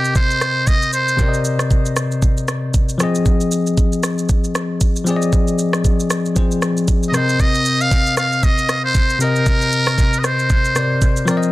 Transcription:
0.00 1.14 C3 medium
0.00 1.15 C4 medium
0.00 0.14 G4 medium
0.00 1.16 A#4 medium
0.00 1.17 D#5 medium
0.05 shaker soft
0.15 0.69 C5 loud
0.15 kick loud
0.15 shaker medium
0.30 shaker medium
0.41 cross-stick medium
0.41 shaker medium
0.67 0.93 D#5 loud
0.67 kick loud
0.67 shaker medium
0.82 shaker medium
0.93 1.41 C5 loud
0.93 shaker medium
1.08 shaker medium
1.17 2.95 C3 medium
1.17 2.96 C4 medium
1.17 2.97 A#4 medium
1.17 kick loud
1.17 shaker medium
1.22 1.28 D5 medium
1.29 3.01 D#5 medium
1.34 shaker medium
1.45 shaker medium
1.59 cross-stick medium
1.59 shaker medium
1.71 kick medium
1.71 shaker medium
1.86 shaker medium
1.96 cross-stick medium
1.96 shaker medium
2.11 shaker soft
2.22 kick loud
2.22 shaker medium
2.37 shaker medium
2.48 cross-stick medium
2.48 shaker medium
2.74 kick loud
2.74 shaker medium
2.89 shaker medium
2.98 5.02 F3 medium
2.98 5.03 C4 medium
2.98 5.04 G#4 medium
2.98 cross-stick medium
2.98 shaker medium
3.03 5.05 D#5 medium
3.15 shaker medium
3.26 kick loud
3.26 shaker medium
3.41 shaker medium
3.52 shaker medium
3.67 shaker medium
3.77 kick medium
3.77 shaker medium
3.93 shaker soft
4.03 cross-stick medium
4.03 shaker medium
4.18 shaker soft
4.29 kick loud
4.29 shaker medium
4.44 shaker medium
4.55 cross-stick medium
4.55 shaker medium
4.81 kick loud
4.81 shaker medium
4.96 shaker medium
5.05 6.32 F3 medium
5.05 6.33 C4 medium
5.05 6.34 G#4 medium
5.05 shaker medium
5.10 5.16 D5 medium
5.17 6.39 D#5 medium
5.22 shaker medium
5.33 kick loud
5.33 shaker medium
5.48 shaker medium
5.59 shaker medium
5.73 cross-stick medium
5.73 shaker medium
5.85 kick medium
5.85 shaker medium
6.00 shaker medium
6.10 cross-stick medium
6.10 shaker medium
6.25 shaker soft
6.35 7.13 F3 medium
6.35 7.12 C4 medium
6.35 7.14 G#4 medium
6.35 7.15 C5 medium
6.35 kick loud
6.35 shaker medium
6.51 shaker medium
6.62 cross-stick medium
6.62 shaker medium
6.77 shaker medium
6.88 kick loud
6.88 shaker medium
7.03 shaker medium
7.09 9.16 C3 medium
7.09 7.16 D#5 medium
7.14 9.17 C4 medium
7.14 9.18 A#4 medium
7.14 7.42 C5 medium
7.14 9.18 D#5 medium
7.14 cross-stick medium
7.14 shaker medium
7.29 shaker medium
7.40 7.83 D#5 loud
7.40 kick loud
7.40 shaker medium
7.55 shaker medium
7.66 shaker medium
7.81 8.17 F5 loud
7.81 shaker medium
7.91 kick medium
7.91 shaker medium
8.06 shaker soft
8.17 8.45 F5 loud
8.17 cross-stick loud
8.17 shaker loud
8.32 shaker soft
8.43 8.84 D#5 loud
8.43 kick loud
8.43 shaker medium
8.58 shaker medium
8.69 cross-stick medium
8.69 shaker medium
8.85 9.18 C5 loud
8.95 kick loud
8.95 shaker medium
9.10 shaker medium
9.19 10.72 C3 medium
9.19 10.73 C4 medium
9.19 10.20 A#4 loud
9.19 10.74 A#4 medium
9.19 shaker medium
9.24 10.74 D#5 medium
9.36 shaker medium
9.46 kick loud
9.46 shaker medium
9.61 shaker medium
9.72 shaker medium
9.87 cross-stick loud
9.87 shaker medium
9.98 kick medium
9.98 shaker medium
10.13 shaker medium
10.19 10.26 D#5 medium
10.24 11.28 C5 medium
10.24 cross-stick medium
10.24 shaker loud
10.39 shaker soft
10.50 kick loud
10.50 shaker medium
10.65 shaker medium
10.75 11.27 C3 soft
10.75 11.26 C4 soft
10.75 11.28 A#4 soft
10.75 11.29 D5 medium
10.75 cross-stick medium
10.75 shaker medium
11.02 kick loud
11.02 shaker medium
11.17 shaker medium
11.25 11.51 F3 medium
11.25 11.51 C4 medium
11.25 11.51 A#4 medium
11.25 cross-stick medium
11.25 shaker medium
11.31 11.36 D5 medium
11.37 11.51 D#5 medium
11.43 shaker medium

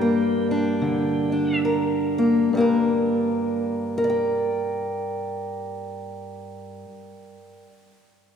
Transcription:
0.00 2.52 G2 medium
0.00 2.48 G3 medium
0.00 2.17 A#3 soft
0.00 0.50 D4 medium
0.00 1.64 A#4 medium
0.00 1.59 G5 medium
0.51 1.31 D4 medium
0.82 2.48 D3 medium
1.32 2.57 D4 soft
1.65 2.48 A#4 medium
2.18 2.56 A#3 medium
2.53 6.84 G2 medium
2.53 6.86 G3 soft
2.57 3.97 A#3 soft
2.57 4.04 D4 soft
2.57 3.98 A#4 medium
3.98 7.63 A#4 medium
4.04 7.66 D5 medium
4.10 7.69 G5 medium

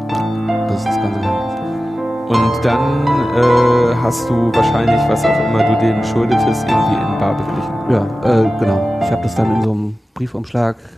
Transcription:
0.00 0.12 A2 soft
0.00 0.14 D3 medium
0.00 0.14 F3 soft
0.00 0.14 D5 medium
0.09 2.32 A1 soft
0.09 2.32 A2 medium
0.09 0.50 A5 medium
0.48 1.23 C4 soft
0.48 0.88 F5 medium
0.86 2.32 E4 soft
0.86 1.25 G5 medium
1.23 1.96 C4 medium
1.23 2.38 A5 medium
1.61 3.06 E3 soft
1.98 2.70 C4 medium
2.34 4.51 E1 medium
2.34 4.51 E2 medium
2.34 2.73 C6 loud
2.70 3.44 C4 medium
2.70 3.09 A5 medium
3.07 4.51 E4 medium
3.07 3.43 B5 medium
3.43 4.18 C4 medium
3.43 3.52 C6 medium
3.50 3.59 B5 medium
3.57 4.56 C6 medium
3.83 4.53 E3 soft
4.19 4.54 C4 medium
4.54 6.67 D1 medium
4.54 6.67 D2 medium
4.54 4.91 A5 loud
4.87 5.59 D3 medium
4.87 5.21 F5 medium
5.24 6.67 F3 medium
5.24 5.61 E5 medium
5.59 6.32 D3 medium
5.59 6.35 F5 medium
5.97 7.45 A2 medium
6.31 7.08 D3 medium
6.31 6.71 G5 medium
6.69 8.97 A1 medium
6.69 8.20 A5 loud
7.10 7.84 D3 medium
7.48 8.97 F3 soft
7.86 8.63 D3 soft
8.25 8.99 A2 soft
8.25 8.43 G5 medium
8.45 8.62 F5 medium
8.64 9.01 D3 soft
8.64 8.99 D5 medium
9.01 9.64 F2 soft
9.01 9.36 F5 medium
9.36 9.64 C3 soft
9.36 9.46 G5 medium
9.45 9.54 A5 medium
9.55 9.63 G5 medium

